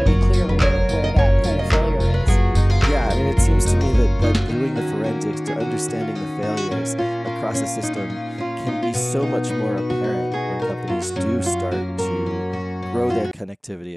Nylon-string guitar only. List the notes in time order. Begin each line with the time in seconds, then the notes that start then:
0.06 A#4
0.49 B4
0.62 C#5
1.04 D#5
1.19 C#5
1.59 D#5
1.72 A#4
2.14 B4
2.28 G#4
3.37 F#4
3.75 F4
4.23 D#4
4.36 F#4
4.48 D#4
4.76 F#4
5.04 F#4
5.47 G#4
5.60 F#4
6.01 F4
6.15 D#4
6.43 D#4
6.57 F#4
6.71 C#4
6.99 F4
7.25 F4
7.54 C#4
7.83 D#4
7.96 D#4
8.40 F4
8.68 D#4
8.83 F4
8.95 F#4
9.23 D#4
9.50 D#4
9.90 F#4
10.34 G#4
10.62 A#4
10.90 F4
11.02 F#4
11.16 C#4
11.46 F4
11.72 F#4
11.99 A#4
13.10 F4
13.24 F#4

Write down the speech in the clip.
to be clear where, where that point of failure is. Yeah, I mean, it seems to me that that doing the forensics to understanding the failures across a system can be so much more apparent when companies do start to grow their connectivity